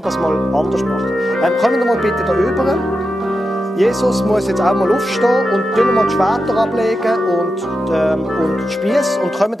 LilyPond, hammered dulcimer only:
\new Staff \with { instrumentName = "Hammered dulcimer" } { \time 3/4 \tempo 4 = 95 <g c' ees'>8 r8 <g c' ees'>8 r8 <g c' ees'>8 r8 | <g bes ees'>8 r8 <g bes fis'>8 r8 <g bes ees'>8 r8 | <g c' ees'>8 r8 <g c' d'>8 r8 <g c' ees'>8 r8 | <g bes d'>8 r8 <g bes d'>8 r8 <g bes d'>8 r8 |
<g c' ees'>8 r8 <g c' ees'>8 r8 <g c' ees'>8 r8 | }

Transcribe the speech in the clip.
das mal anders machen. Ähm, kommen wir mal bitte da rüber. Jesus muss jetzt auch mal aufstehen und mal die Schwerter ablegen und, ähm, und die Spieß und kommen